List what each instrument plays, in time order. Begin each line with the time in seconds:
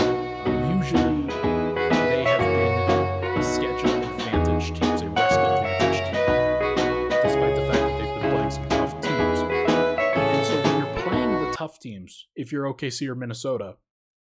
Already playing: upright bass B1, hollow-body jazz guitar D#4 F#4, electric slide guitar F#4 B4, fiddle F#4
0.45 upright bass C#2, hollow-body jazz guitar B2 F#3 B3 D#4 F#4, brush sweep, kick
0.94 upright bass D#2, hollow-body jazz guitar B2 F#3 B3 D#4 F#4, snare, hi-hat pedal
1.28 fiddle E4, electric slide guitar G#4 B4, snare
1.43 upright bass E2, hollow-body jazz guitar E3 B3 D#4 G#4, brush sweep, kick
1.76 fiddle F#4, electric slide guitar G#4 B4
1.90 hollow-body jazz guitar E3 B3 D#4 G#4, fiddle B4, electric slide guitar B4 E5, snare, hi-hat pedal
2.24 fiddle C#5, electric slide guitar C#5 E5, snare
2.39 upright bass F#2, hollow-body jazz guitar C#3 E3 A#3 C#4 F#4, fiddle F#4, electric slide guitar A#4 C#5, brush sweep, kick
2.87 hollow-body jazz guitar C#3 E3 A#3 C#4 F#4, snare, hi-hat pedal
3.22 fiddle F#4, electric slide guitar F#4 B4
3.36 upright bass B1, hollow-body jazz guitar B2 F#3 A3 D#4 F#4, brush sweep, kick
3.84 hollow-body jazz guitar B2 F#3 A3 D#4 F#4, snare, hi-hat pedal
4.02 snare
4.18 snare
4.33 upright bass E2, hollow-body jazz guitar E3 B3 D#4 G#4, brush sweep, kick
4.81 hollow-body jazz guitar E3 B3 D#4 G#4, snare, hi-hat pedal
5.16 fiddle C#5, electric slide guitar C#5 F#5, snare
5.30 upright bass F#2, hollow-body jazz guitar C#3 E3 A#3 C#4 F#4, brush sweep, kick
5.64 fiddle A#4, electric slide guitar C#5 E5
5.79 hollow-body jazz guitar C#3 E3 A#3 C#4 F#4, snare, hi-hat pedal
6.13 electric slide guitar B4 D#5, fiddle B4, snare
6.27 upright bass B1, hollow-body jazz guitar B2 F#3 B3 D#4 F#4, brush sweep, kick
6.61 fiddle F#4, electric slide guitar G#4 B4
6.76 hollow-body jazz guitar B2 F#3 B3 D#4 F#4, electric slide guitar F#4 B4, fiddle F#4, snare, hi-hat pedal
7.09 electric slide guitar B4 D#5, fiddle B4, snare
7.24 upright bass C#2, hollow-body jazz guitar C#3 G#3 C#4 E4 G#4, electric slide guitar G#4 C#5, fiddle G#4, brush sweep, kick
7.72 hollow-body jazz guitar C#3 G#3 C#4 E4 G#4, snare, hi-hat pedal
8.21 upright bass C#2, hollow-body jazz guitar C#3 G#3 C#4 E4 G#4, brush sweep, kick
8.70 upright bass D#2, hollow-body jazz guitar C#3 G#3 C#4 E4 G#4, snare, hi-hat pedal
9.03 fiddle E4, electric slide guitar G#4 B4, snare
9.19 upright bass E2, hollow-body jazz guitar E3 B3 D#4 G#4, brush sweep, kick
9.50 fiddle F#4, electric slide guitar G#4 B4
9.65 hollow-body jazz guitar E3 B3 D#4 G#4, fiddle B4, electric slide guitar B4 E5, snare, hi-hat pedal
9.98 fiddle C#5, electric slide guitar C#5 E5
10.13 upright bass A1, hollow-body jazz guitar C#3 E3 A3 C#4 G#4, fiddle A4, electric slide guitar A4 C#5, brush sweep, kick
10.32 snare
10.49 snare
10.64 hollow-body jazz guitar C#3 E3 A3 C#4 G#4, snare, hi-hat pedal
10.95 fiddle F#4, electric slide guitar B4
10.99 electric slide guitar F#4
11.12 upright bass B1, hollow-body jazz guitar B2 F#3 A3 D#4 F#4, brush sweep, kick